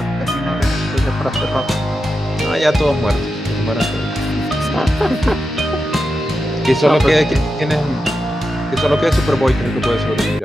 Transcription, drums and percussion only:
0.26 closed hi-hat
0.62 kick, crash
0.97 kick, ride
1.33 ride
1.68 snare, ride
2.04 ride
2.39 ride
2.75 kick, ride
3.10 kick, ride
3.45 ride
3.81 snare, ride
4.16 ride
4.52 ride
4.87 kick, ride
5.23 kick, ride
5.59 ride
5.94 snare, ride
6.29 ride
6.65 ride
7.00 kick, ride
7.35 kick, ride
7.71 ride
8.06 snare, ride
8.41 ride
8.77 ride
9.12 kick, crash, tambourine
9.48 kick, ride
9.65 tambourine
9.83 ride
10.18 snare, ride, tambourine

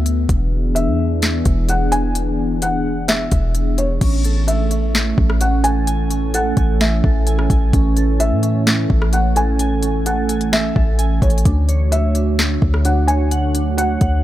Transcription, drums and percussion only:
0.06 closed hi-hat
0.29 kick, closed hi-hat
0.76 closed hi-hat
1.22 snare, closed hi-hat
1.45 kick, closed hi-hat
1.69 closed hi-hat
1.92 closed hi-hat
2.15 closed hi-hat
2.62 closed hi-hat
3.08 snare, closed hi-hat
3.31 kick, closed hi-hat
3.55 closed hi-hat
3.78 closed hi-hat
4.01 kick, closed hi-hat, crash
4.24 closed hi-hat
4.48 closed hi-hat
4.71 closed hi-hat
4.95 snare
5.18 kick
5.30 cross-stick
5.41 closed hi-hat
5.64 closed hi-hat
5.87 closed hi-hat
6.11 closed hi-hat
6.34 closed hi-hat
6.57 kick, closed hi-hat
6.81 snare
7.04 kick
7.27 closed hi-hat
7.39 cross-stick
7.50 kick, closed hi-hat
7.73 kick, closed hi-hat
7.97 closed hi-hat
8.20 closed hi-hat
8.43 closed hi-hat
8.67 snare
8.90 kick
9.02 cross-stick
9.13 closed hi-hat
9.36 closed hi-hat
9.59 closed hi-hat
9.83 closed hi-hat
10.06 closed hi-hat
10.29 closed hi-hat
10.41 closed hi-hat
10.53 snare
10.76 kick
10.99 closed hi-hat
11.22 kick, closed hi-hat
11.30 closed hi-hat
11.38 closed hi-hat
11.45 kick, closed hi-hat
11.69 closed hi-hat
11.92 closed hi-hat
12.15 closed hi-hat
12.39 snare
12.62 kick
12.74 cross-stick
12.85 closed hi-hat
13.08 closed hi-hat
13.31 closed hi-hat
13.55 closed hi-hat
13.78 closed hi-hat
14.01 kick, closed hi-hat

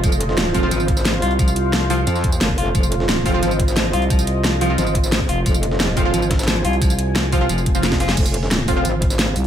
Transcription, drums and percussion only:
0.04 kick, closed hi-hat, tambourine
0.12 tambourine
0.21 closed hi-hat
0.29 snare
0.38 snare, closed hi-hat, tambourine
0.46 snare
0.54 kick, closed hi-hat, open hi-hat
0.71 closed hi-hat, tambourine
0.80 tambourine
0.88 kick, closed hi-hat
0.97 snare, tambourine
1.05 snare, closed hi-hat, tambourine
1.14 closed hi-hat
1.22 closed hi-hat, open hi-hat
1.31 closed hi-hat
1.39 kick, closed hi-hat, tambourine
1.48 tambourine
1.56 closed hi-hat
1.73 snare, closed hi-hat, tambourine
1.90 closed hi-hat, open hi-hat
2.07 closed hi-hat, tambourine
2.15 tambourine
2.24 kick, closed hi-hat
2.32 tambourine
2.41 snare, closed hi-hat, open hi-hat, tambourine
2.49 kick
2.58 closed hi-hat, open hi-hat
2.75 kick, closed hi-hat, tambourine
2.83 tambourine
2.92 closed hi-hat
3.00 snare
3.09 snare, closed hi-hat, tambourine
3.17 snare
3.26 kick, closed hi-hat, open hi-hat
3.43 closed hi-hat, tambourine
3.51 tambourine
3.60 kick, closed hi-hat
3.68 snare, tambourine
3.76 snare, closed hi-hat, tambourine
3.85 closed hi-hat
3.93 closed hi-hat, open hi-hat
4.02 closed hi-hat
4.10 kick, closed hi-hat, tambourine
4.19 tambourine
4.27 closed hi-hat
4.44 snare, closed hi-hat, tambourine
4.61 closed hi-hat, open hi-hat
4.78 closed hi-hat, tambourine
4.87 tambourine
4.95 kick, closed hi-hat
5.04 tambourine
5.12 snare, closed hi-hat, open hi-hat, tambourine
5.21 kick
5.29 closed hi-hat, open hi-hat
5.46 kick, closed hi-hat, tambourine
5.54 tambourine
5.63 closed hi-hat
5.71 snare
5.80 snare, closed hi-hat, tambourine
5.88 snare
5.97 kick, closed hi-hat, open hi-hat
6.14 closed hi-hat, tambourine
6.22 tambourine
6.31 kick, snare, closed hi-hat
6.39 snare, closed hi-hat, tambourine
6.43 snare, closed hi-hat
6.48 snare, closed hi-hat, tambourine
6.56 closed hi-hat
6.65 closed hi-hat, open hi-hat
6.73 closed hi-hat
6.82 kick, closed hi-hat, tambourine
6.90 tambourine
6.99 closed hi-hat
7.16 snare, closed hi-hat, tambourine
7.32 kick, closed hi-hat, open hi-hat, tambourine
7.49 closed hi-hat, tambourine
7.58 tambourine
7.66 kick, closed hi-hat
7.75 tambourine
7.83 snare, closed hi-hat, tambourine
7.92 kick, snare, closed hi-hat
8.00 snare, closed hi-hat, open hi-hat
8.09 snare, closed hi-hat
8.17 kick, closed hi-hat, tambourine, crash
8.26 tambourine
8.34 closed hi-hat
8.43 snare
8.51 snare, closed hi-hat, tambourine
8.60 snare
8.68 kick, closed hi-hat, open hi-hat, tambourine
8.85 closed hi-hat, tambourine
9.02 kick, closed hi-hat
9.10 snare, tambourine
9.19 snare, closed hi-hat, tambourine
9.27 closed hi-hat
9.36 closed hi-hat, open hi-hat, tambourine

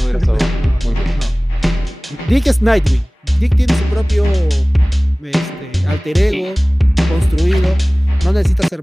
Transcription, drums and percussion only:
0.23 kick
0.39 snare, closed hi-hat
0.64 kick
0.81 closed hi-hat
1.06 snare
1.21 closed hi-hat
1.63 snare, closed hi-hat
1.87 closed hi-hat
2.04 closed hi-hat
2.28 kick
2.45 closed hi-hat
2.86 kick, closed hi-hat
3.27 closed hi-hat
3.52 kick
3.68 snare, closed hi-hat
4.10 closed hi-hat
4.34 closed hi-hat
4.51 closed hi-hat
4.75 kick
4.92 closed hi-hat
5.33 snare, closed hi-hat
5.74 closed hi-hat
6.15 kick, closed hi-hat
6.56 closed hi-hat
6.81 kick
6.97 snare, closed hi-hat
7.22 kick
7.38 closed hi-hat
7.64 snare
7.79 closed hi-hat
8.21 closed hi-hat
8.45 kick
8.62 snare, closed hi-hat

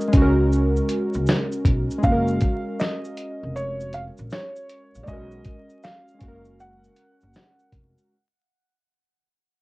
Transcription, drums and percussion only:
0.01 shaker
0.13 kick, closed hi-hat, shaker
0.52 shaker
0.77 shaker
0.89 closed hi-hat, shaker
1.14 shaker
1.27 snare, shaker
1.52 shaker
1.65 kick, closed hi-hat, shaker
1.91 shaker
2.03 kick, shaker
2.28 shaker
2.41 kick, closed hi-hat, shaker
2.80 snare, shaker
3.04 shaker
3.17 closed hi-hat, shaker
3.56 shaker
3.80 shaker
3.93 closed hi-hat, shaker
4.17 shaker
4.30 snare, shaker
4.56 shaker
4.69 closed hi-hat, shaker
4.95 shaker
5.07 kick, shaker
5.31 shaker
5.45 kick, closed hi-hat, shaker
5.70 shaker
5.83 snare, shaker
6.08 shaker
6.21 kick, closed hi-hat, shaker
6.45 shaker
6.60 shaker
6.84 shaker
6.96 closed hi-hat, shaker
7.21 shaker
7.34 snare, shaker
7.59 shaker
7.72 kick, closed hi-hat, shaker
7.98 shaker

